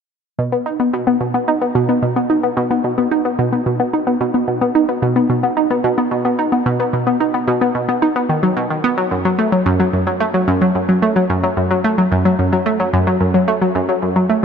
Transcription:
0.39 0.52 B2 medium
0.52 0.62 B3 medium
0.66 0.79 D#4 medium
0.80 0.89 B3 medium
0.93 1.06 B2 medium
1.07 1.16 B3 medium
1.21 1.33 B2 medium
1.34 1.43 B3 medium
1.48 1.61 D#4 medium
1.61 1.71 B3 medium
1.75 1.88 B2 medium
1.89 1.98 B3 medium
2.03 2.15 B2 medium
2.16 2.25 B3 medium
2.30 2.43 D#4 medium
2.43 2.53 B3 medium
2.57 2.70 B2 medium
2.71 2.80 B3 medium
2.84 2.97 B2 medium
2.98 3.07 B3 medium
3.11 3.24 D#4 medium
3.25 3.34 B3 medium
3.39 3.52 B2 medium
3.53 3.62 B3 medium
3.66 3.79 B2 medium
3.80 3.89 B3 medium
3.93 4.06 D#4 medium
4.07 4.16 B3 medium
4.21 4.33 B2 medium
4.34 4.43 B3 medium
4.48 4.61 B2 medium
4.61 4.71 B3 medium
4.75 4.88 D#4 medium
4.89 4.98 B3 medium
5.02 5.15 B2 medium
5.16 5.25 B3 medium
5.30 5.43 B2 medium
5.43 5.52 B3 medium
5.57 5.70 D#4 medium
5.70 5.80 B3 medium
5.84 5.97 B2 medium
5.98 6.07 B3 medium
6.11 6.24 B2 medium
6.25 6.34 B3 medium
6.39 6.52 D#4 medium
6.52 6.61 B3 medium
6.66 6.79 B2 medium
6.80 6.89 B3 medium
6.93 7.06 B2 medium
7.07 7.16 B3 medium
7.20 7.33 D#4 medium
7.34 7.43 B3 medium
7.48 7.61 B2 medium
7.61 7.71 B3 medium
7.75 7.88 B2 medium
7.89 7.98 B3 medium
8.02 8.15 D#4 medium
8.16 8.25 B3 medium
8.29 8.39 D#3 medium
8.43 8.49 F#3 medium
8.57 8.66 B2 medium
8.70 8.80 D#3 medium
8.84 8.90 B3 medium
8.98 9.03 F#3 medium
9.11 9.24 F#2 medium
9.25 9.34 F#3 medium
9.39 9.52 A3 medium
9.52 9.62 F#3 medium
9.66 9.79 F#2 loud
9.80 9.89 F#3 medium
9.93 10.06 F#2 medium
10.07 10.16 F#3 medium
10.20 10.33 A3 medium
10.34 10.43 F#3 medium
10.48 10.61 F#2 loud
10.61 10.71 F#3 medium
10.75 10.88 F#2 medium
10.89 10.98 F#3 medium
11.02 11.15 A3 medium
11.16 11.25 F#3 medium
11.30 11.43 F#2 loud
11.43 11.53 F#3 medium
11.57 11.70 F#2 medium
11.71 11.80 F#3 medium
11.84 11.97 A3 medium
11.98 12.07 F#3 medium
12.12 12.24 F#2 medium
12.25 12.34 F#3 medium
12.39 12.52 F#2 medium
12.53 12.62 F#3 medium
12.66 12.79 A3 medium
12.80 12.89 F#3 medium
12.93 13.06 F#2 loud
13.07 13.16 F#3 medium
13.21 13.33 F#2 medium
13.34 13.43 F#3 medium
13.48 13.61 A3 medium
13.62 13.71 F#3 medium
13.75 13.88 F#2 loud
13.89 13.98 F#3 medium
14.02 14.15 F#2 medium
14.16 14.25 F#3 medium
14.29 14.42 A3 medium

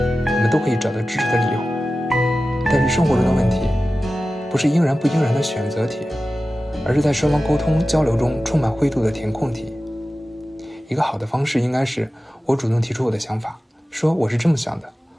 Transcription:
0.00 0.26 E1 medium
0.00 0.27 E3 soft
0.00 0.27 G#3 soft
0.00 0.28 B3 soft
0.00 0.27 F#4 soft
0.00 0.24 F#5 medium
0.27 1.18 E3 soft
0.27 1.18 G#3 medium
0.27 1.19 B3 medium
0.27 1.19 F#4 medium
0.27 1.13 G#5 medium
1.19 2.10 E2 medium
1.19 2.11 B2 medium
1.19 2.09 E3 medium
1.19 2.10 G#3 medium
1.19 2.10 B3 medium
1.19 2.11 F#4 medium
1.19 2.06 G#5 medium
2.10 2.62 B1 medium
2.10 2.65 E3 soft
2.10 2.65 G#3 soft
2.10 2.65 B3 soft
2.10 2.65 F#4 medium
2.10 2.66 B5 medium
2.65 3.03 E1 medium
2.65 3.04 E3 soft
2.65 3.05 G#3 soft
2.65 3.06 B3 soft
2.65 3.05 F#4 soft
2.65 6.07 A5 medium
3.05 3.58 F#1 medium
3.05 3.61 F#3 medium
3.05 3.61 A3 medium
3.05 3.60 D4 medium
3.05 3.59 F#4 medium
3.60 4.01 F#1 medium
3.60 4.02 A3 soft
3.60 4.03 D4 soft
3.60 4.02 F#4 soft
4.02 5.03 F#3 medium
4.02 5.04 A3 medium
4.02 5.04 D4 medium
4.02 5.04 F#4 medium
5.05 6.08 F#3 medium
5.05 6.09 A3 medium
5.05 6.10 D4 medium
5.05 6.10 F#4 medium
6.10 6.71 A1 medium
6.10 6.74 F#3 medium
6.10 6.74 A3 soft
6.10 6.73 D4 medium
6.10 6.72 F#4 medium
6.73 7.19 F#1 medium
6.73 7.22 A3 soft
6.73 7.22 D4 soft
6.73 7.21 F#4 soft
7.17 10.67 A2 medium
7.22 10.62 A1 medium
7.22 10.72 E3 medium
7.22 10.75 A3 medium
7.29 10.79 C#4 medium
7.29 10.81 E4 medium

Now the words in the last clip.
我们都可以找到支持的理由。但是生活中的问题，不是应然不应然的选择题，而是在双方沟通交流中充满灰度的填空题。一个好的方式应该是我主动提出我的想法，说我是这么想的，